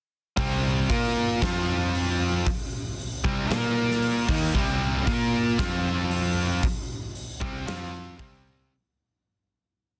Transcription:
0.37 0.86 C2 medium
0.37 0.88 C3 medium
0.37 0.89 G3 loud
0.37 0.89 C4 loud
0.37 kick loud
0.37 open hi-hat medium
0.90 1.39 A#2 medium
0.90 1.41 A#3 medium
0.90 1.41 F4 loud
0.90 1.42 A#4 medium
0.90 kick loud
0.90 open hi-hat medium
1.42 2.43 F2 loud
1.42 2.46 F3 medium
1.42 2.46 C4 loud
1.42 2.46 F4 medium
1.42 kick loud
1.42 snare loud
1.42 open hi-hat medium
1.95 open hi-hat medium
2.47 kick loud
2.47 open hi-hat medium
2.99 open hi-hat medium
3.24 3.49 C2 medium
3.24 3.50 C3 medium
3.24 3.50 G3 loud
3.24 3.51 C4 medium
3.24 kick loud
3.50 4.25 A#2 loud
3.50 4.27 A#3 medium
3.50 4.28 F4 medium
3.50 4.28 A#4 loud
3.50 snare loud
3.50 open hi-hat medium
3.91 snare soft
4.02 open hi-hat medium
4.28 4.53 D#2 loud
4.28 4.53 D#3 medium
4.28 4.54 A#3 loud
4.28 4.54 D#4 medium
4.28 kick loud
4.28 crash loud
4.54 5.04 C2 medium
4.54 5.06 C3 loud
4.54 5.05 G3 loud
4.54 5.06 C4 loud
4.54 kick loud
5.06 5.56 A#2 medium
5.06 5.58 A#3 medium
5.06 5.58 F4 medium
5.06 5.58 A#4 loud
5.06 kick loud
5.06 open hi-hat medium
5.58 6.59 F2 loud
5.58 6.62 F3 medium
5.58 6.62 C4 medium
5.58 6.62 F4 medium
5.58 kick loud
5.58 snare loud
5.58 open hi-hat medium
6.11 open hi-hat medium
6.63 kick loud
6.63 open hi-hat medium
7.15 open hi-hat medium
7.40 7.66 C2 loud
7.40 7.66 C3 medium
7.40 7.66 G3 medium
7.40 7.66 C4 loud
7.40 kick loud
7.66 8.16 F2 loud
7.66 8.18 F3 medium
7.66 8.18 C4 loud
7.66 8.19 F4 medium
7.66 snare loud
7.66 open hi-hat medium
8.18 8.68 C2 medium
8.18 8.70 C3 medium
8.18 8.71 G3 loud
8.18 8.71 C4 loud
8.18 kick loud
8.18 open hi-hat medium

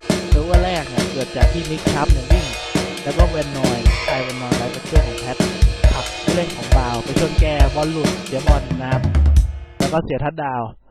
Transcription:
0.10 snare loud
0.10 ride loud
0.10 cowbell medium
0.32 kick medium
0.32 ride medium
0.54 kick loud
0.54 ride loud
0.54 cowbell loud
0.76 ride medium
0.97 snare loud
0.97 ride loud
0.97 cowbell medium
1.21 ride medium
1.41 kick loud
1.41 ride loud
1.41 cowbell loud
1.65 ride medium
1.77 snare soft
1.85 snare loud
1.85 ride loud
1.85 cowbell medium
2.09 kick medium
2.09 ride medium
2.30 kick loud
2.30 crash loud
2.30 cowbell medium
2.53 ride medium
2.75 snare loud
2.75 ride medium
2.75 cowbell medium
2.97 ride medium
3.09 snare soft
3.19 kick loud
3.19 ride loud
3.19 cowbell loud
3.42 ride medium
3.53 snare soft
3.63 snare loud
3.63 ride loud
3.63 cowbell medium
3.86 kick loud
3.86 crash loud
4.08 cowbell loud
4.29 ride medium
4.52 snare loud
4.52 ride medium
4.52 cowbell medium
4.74 ride medium
4.85 snare soft
4.95 kick loud
4.95 ride loud
4.95 cowbell loud
5.18 ride medium
5.40 snare loud
5.40 ride loud
5.40 cowbell medium
5.62 kick medium
5.62 ride medium
5.84 kick loud
5.84 crash loud
5.84 cowbell medium
6.06 ride medium
6.27 snare loud
6.27 ride loud
6.27 cowbell medium
6.50 ride medium
6.61 snare soft
6.72 kick loud
6.72 ride loud
6.72 cowbell loud
6.94 ride medium
7.06 snare soft
7.16 snare loud
7.16 ride loud
7.16 cowbell medium
7.38 kick medium
7.38 ride medium
7.60 kick loud
7.60 ride loud
7.60 cowbell medium
7.83 ride medium
8.04 snare loud
8.04 ride medium
8.04 cowbell medium
8.26 ride medium
8.38 snare soft
8.47 kick loud
8.47 snare medium
8.47 cowbell loud
8.71 high tom medium
8.92 mid tom medium
8.92 cowbell medium
9.04 mid tom medium
9.15 floor tom loud
9.26 floor tom medium
9.36 kick loud
9.36 closed hi-hat medium
9.80 snare loud
9.80 closed hi-hat medium

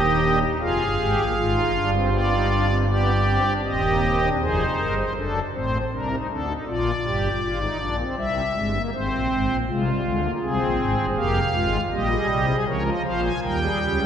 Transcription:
0.00 0.44 D#1 medium
0.00 0.44 D#2 medium
0.00 0.20 D#4 medium
0.00 0.39 G4 medium
0.00 0.39 D#5 medium
0.23 0.39 D4 medium
0.41 0.57 D#4 medium
0.60 0.76 F1 medium
0.60 0.76 F2 medium
0.60 0.83 F4 medium
0.60 1.25 G#4 medium
0.60 1.90 F5 medium
0.79 0.95 G1 medium
0.79 0.95 G2 medium
0.99 1.15 G#1 medium
0.99 1.14 G#2 medium
0.99 1.22 G4 medium
1.17 1.33 A#1 medium
1.17 1.33 A#2 medium
1.37 1.60 G#1 medium
1.37 1.60 G#2 medium
1.37 2.67 F4 medium
1.56 1.72 D#4 medium
1.74 3.38 G1 medium
1.74 3.38 G2 medium
1.74 1.90 D4 medium
1.93 2.09 C4 medium
2.12 2.29 B3 medium
2.12 2.78 D5 medium
2.31 2.47 D#4 medium
2.50 2.66 D4 medium
2.69 2.85 C4 medium
2.87 3.11 B3 medium
2.87 3.53 G4 medium
2.87 3.53 D5 medium
3.26 3.42 C4 medium
3.45 3.61 D4 medium
3.64 4.29 D#1 medium
3.64 4.29 D#2 medium
3.64 3.81 C4 medium
3.64 4.29 G4 medium
3.64 4.29 D#5 medium
3.83 4.00 A#3 medium
4.02 4.19 C4 medium
4.21 4.37 D4 medium
4.40 4.64 F1 medium
4.40 4.64 F2 medium
4.40 5.05 D#4 medium
4.40 4.64 G#4 medium
4.40 4.95 C5 medium
4.78 5.02 G1 medium
4.78 5.01 G2 medium
4.78 4.94 A#4 medium
4.97 5.13 C5 medium
5.16 5.40 F#1 medium
5.16 5.40 F#2 medium
5.16 5.40 D4 medium
5.16 5.40 A4 medium
5.54 5.78 A1 medium
5.54 5.78 A2 medium
5.54 5.78 C4 medium
5.54 5.78 C5 medium
5.92 6.16 C2 medium
5.92 6.16 C3 medium
5.92 6.08 D4 medium
5.92 6.16 A#4 medium
6.11 6.27 D#4 medium
6.29 6.53 D2 medium
6.29 6.53 D3 medium
6.29 6.46 D4 medium
6.29 6.53 A4 medium
6.49 6.65 D#4 medium
6.68 6.91 A#1 medium
6.68 6.91 A#2 medium
6.68 6.91 F4 medium
6.68 7.97 D5 medium
7.05 7.29 G1 medium
7.05 7.29 G2 medium
7.05 7.28 G4 medium
7.43 7.66 G#1 medium
7.43 7.66 G#2 medium
7.43 7.59 F4 medium
7.61 7.77 D#4 medium
7.79 8.03 A#1 medium
7.79 8.03 A#2 medium
7.79 7.96 D4 medium
7.99 8.15 C4 medium
8.18 8.41 C2 medium
8.18 8.41 C3 medium
8.18 8.41 G3 medium
8.18 8.82 E5 medium
8.55 8.78 G1 medium
8.55 8.78 G2 medium
8.55 8.71 G#3 medium
8.74 8.90 A#3 medium
8.93 9.09 G#1 medium
8.93 9.09 G#2 medium
8.93 9.57 C4 medium
8.93 9.57 C5 medium
9.12 9.28 A#1 medium
9.12 9.28 A#2 medium
9.30 9.46 G#1 medium
9.30 9.46 G#2 medium
9.49 9.65 A#1 medium
9.49 9.65 A#2 medium
9.67 9.90 C2 medium
9.67 9.90 C3 medium
9.67 9.83 G#3 medium
9.67 10.31 F4 medium
9.86 10.02 G3 medium
10.03 10.27 D2 medium
10.03 10.27 D3 medium
10.03 10.20 G#3 medium
10.23 10.39 A#3 medium
10.41 10.58 C2 medium
10.41 10.58 C3 medium
10.41 11.06 C4 medium
10.41 11.06 G#4 medium
10.60 10.77 A#1 medium
10.60 10.76 A#2 medium
10.79 10.95 G#1 medium
10.79 10.95 G#2 medium
10.97 11.14 G1 medium
10.97 11.14 G2 medium
11.16 11.39 F1 medium
11.16 11.40 F2 medium
11.16 11.40 A#3 medium
11.16 11.40 G4 medium
11.16 11.81 F5 medium
11.54 11.78 G#1 medium
11.54 11.78 G#2 medium
11.54 11.78 G#3 medium
11.54 11.77 F4 medium
11.91 12.15 A#1 medium
11.91 12.15 A#2 medium
11.91 12.56 G3 medium
11.91 12.08 G4 medium
11.91 12.56 D#5 medium
12.11 12.27 G#4 medium
12.29 12.52 C2 medium
12.29 12.52 C3 medium
12.29 12.45 G4 medium
12.48 12.64 G#4 medium
12.66 12.90 C#2 medium
12.66 12.90 C#3 medium
12.66 13.32 F3 medium
12.66 12.90 A#4 medium
12.66 12.83 C#5 medium
12.86 13.02 D#5 medium
13.05 13.29 A#1 medium
13.05 13.29 A#2 medium
13.05 13.29 C5 medium
13.05 13.21 F5 medium
13.24 13.40 G#5 medium
13.43 13.67 D#2 medium
13.43 13.67 D#3 medium
13.43 14.05 G3 medium
13.43 13.60 A#4 medium
13.43 14.05 G5 medium
13.62 13.79 G#4 medium
13.81 14.05 C#2 medium
13.81 14.05 C#3 medium
13.81 13.98 G4 medium
14.01 14.05 F4 medium

